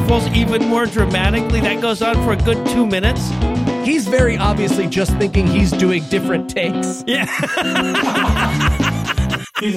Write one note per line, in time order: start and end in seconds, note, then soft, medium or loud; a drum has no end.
0.08 0.32 A#1 loud
0.08 0.25 A#3 medium
0.08 0.25 D4 medium
0.08 0.25 A4 medium
0.08 kick loud
0.08 crash medium
0.23 closed hi-hat soft
0.33 0.47 A#1 loud
0.33 muted clean electric guitar stroke soft
0.33 kick medium
0.33 closed hi-hat medium
0.47 0.59 A#3 medium
0.47 0.59 D4 medium
0.47 0.59 A#4 medium
0.47 closed hi-hat medium
0.60 0.76 A#3 medium
0.60 0.76 D4 medium
0.60 0.77 A4 medium
0.60 snare loud
0.74 closed hi-hat soft
0.85 muted picked electric bass stroke soft
0.85 muted clean electric guitar stroke soft
0.85 snare soft
0.85 closed hi-hat medium
0.98 1.10 A1 medium
0.98 1.09 A#3 soft
0.98 1.09 D4 soft
0.98 1.10 A#4 medium
0.98 kick medium
0.98 closed hi-hat soft
1.10 1.34 D2 medium
1.10 muted clean electric guitar stroke soft
1.10 closed hi-hat loud
1.24 muted clean electric guitar stroke soft
1.24 kick loud
1.24 snare soft
1.24 closed hi-hat soft
1.36 1.52 A#3 medium
1.36 1.49 D4 medium
1.36 1.49 A4 loud
1.36 closed hi-hat medium
1.50 1.61 C2 medium
1.50 muted clean electric guitar stroke soft
1.50 kick medium
1.50 snare soft
1.50 closed hi-hat soft
1.61 1.78 A#3 medium
1.61 1.78 D4 medium
1.61 1.78 A4 loud
1.61 snare loud
1.75 snare soft
1.75 closed hi-hat soft
1.88 muted clean electric guitar stroke soft
1.88 open hi-hat medium
2.01 2.14 A#3 soft
2.01 2.13 D4 medium
2.01 2.13 A4 medium
2.01 snare soft
2.01 closed hi-hat medium
2.14 2.37 G1 loud
2.14 2.30 B3 medium
2.14 2.30 F4 medium
2.14 2.31 B4 loud
2.14 kick loud
2.14 closed hi-hat medium
2.28 closed hi-hat soft
2.39 2.52 G1 loud
2.39 muted clean electric guitar stroke soft
2.39 kick medium
2.39 closed hi-hat medium
2.52 2.64 B3 medium
2.52 2.65 F4 medium
2.52 2.64 B4 medium
2.52 closed hi-hat soft
2.65 2.81 B3 loud
2.65 2.81 F4 loud
2.65 2.82 B4 loud
2.65 snare medium
2.78 closed hi-hat soft
2.90 muted picked electric bass stroke soft
2.90 muted clean electric guitar stroke soft
2.90 closed hi-hat medium
3.04 3.15 F1 medium
3.04 3.16 B3 soft
3.04 3.16 F4 medium
3.04 3.16 B4 medium
3.04 kick medium
3.04 closed hi-hat soft
3.16 3.39 B1 medium
3.16 closed hi-hat loud
3.29 muted clean electric guitar stroke soft
3.29 snare soft
3.29 closed hi-hat soft
3.41 3.62 B3 medium
3.41 3.55 F4 medium
3.41 3.55 A4 medium
3.41 kick medium
3.41 closed hi-hat medium
3.55 3.66 A1 medium
3.55 muted clean electric guitar stroke soft
3.55 snare soft
3.55 closed hi-hat soft
3.67 3.83 B3 medium
3.67 3.84 F4 medium
3.67 3.84 B4 medium
3.67 snare loud
3.80 snare soft
3.80 closed hi-hat soft
3.93 muted clean electric guitar stroke soft
3.93 open hi-hat medium
4.06 4.18 B3 medium
4.06 4.18 F4 medium
4.06 4.18 B4 medium
4.06 closed hi-hat medium
4.18 4.42 D2 loud
4.18 4.34 F#3 medium
4.18 4.35 C4 medium
4.18 4.35 E4 medium
4.18 kick loud
4.18 closed hi-hat medium
4.44 4.56 D2 medium
4.44 muted clean electric guitar stroke soft
4.44 kick medium
4.44 closed hi-hat medium
4.57 4.67 F#3 medium
4.57 4.69 C4 medium
4.57 4.69 F#4 medium
4.57 closed hi-hat soft
4.69 4.85 F#3 medium
4.69 4.86 C4 medium
4.69 4.86 E4 loud
4.69 snare loud
4.83 closed hi-hat soft
4.95 muted picked electric bass stroke medium
4.95 muted clean electric guitar stroke soft
4.95 snare soft
4.95 open hi-hat soft
5.08 5.19 C2 medium
5.08 5.20 F#3 soft
5.08 5.20 C4 soft
5.08 5.20 F#4 medium
5.08 kick medium
5.08 closed hi-hat soft
5.21 muted picked electric bass stroke soft
5.21 muted clean electric guitar stroke soft
5.21 closed hi-hat loud
5.34 5.57 F#2 medium
5.34 muted clean electric guitar stroke soft
5.34 kick loud
5.34 snare soft
5.34 closed hi-hat soft
5.46 5.63 F#3 medium
5.46 5.61 C4 loud
5.46 5.60 E4 medium
5.46 closed hi-hat medium
5.60 muted clean electric guitar stroke soft
5.60 kick loud
5.60 snare soft
5.60 closed hi-hat soft
5.72 5.88 F#3 medium
5.72 5.88 C4 loud
5.72 5.88 E4 loud
5.72 snare loud
5.86 snare soft
5.86 closed hi-hat soft
5.98 muted clean electric guitar stroke soft
5.98 open hi-hat medium
6.11 6.22 F#3 medium
6.11 6.23 C4 medium
6.11 6.22 E4 medium
6.11 snare soft
6.11 closed hi-hat medium
6.23 6.39 F#3 medium
6.23 6.40 C4 loud
6.23 6.40 F#4 medium
6.49 muted clean electric guitar stroke soft
6.62 6.72 F#3 medium
6.62 6.73 C4 medium
6.62 6.74 F#4 medium
6.73 6.90 F#3 medium
6.73 6.90 C4 medium
6.73 6.91 F#4 loud
6.99 muted clean electric guitar stroke soft
7.12 7.24 F#3 soft
7.12 7.24 C4 medium
7.12 7.24 F#4 medium
7.25 muted clean electric guitar stroke soft
7.38 muted clean electric guitar stroke medium
7.63 7.74 F#3 medium
7.63 7.75 C4 medium
7.63 7.76 E4 medium
7.75 7.92 F#3 medium
7.75 7.92 C4 medium
7.75 7.93 F#4 medium
8.02 muted clean electric guitar stroke soft
8.02 snare loud
8.16 8.28 F#3 medium
8.16 8.27 C4 medium
8.16 8.27 F#4 medium
8.16 snare medium
8.28 8.51 D2 loud
8.28 kick loud
8.28 crash loud
8.53 8.65 D2 loud
8.53 closed hi-hat medium
8.66 kick loud
8.66 closed hi-hat medium
8.79 9.02 A1 medium
8.79 snare loud
8.93 closed hi-hat soft
9.05 snare soft
9.05 closed hi-hat medium
9.18 9.29 C2 medium
9.18 kick medium
9.18 closed hi-hat soft
9.30 closed hi-hat loud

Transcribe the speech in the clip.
falls even more dramatically. That goes on for a good two minutes. He's very obviously just thinking he's doing different takes. Yeah, He's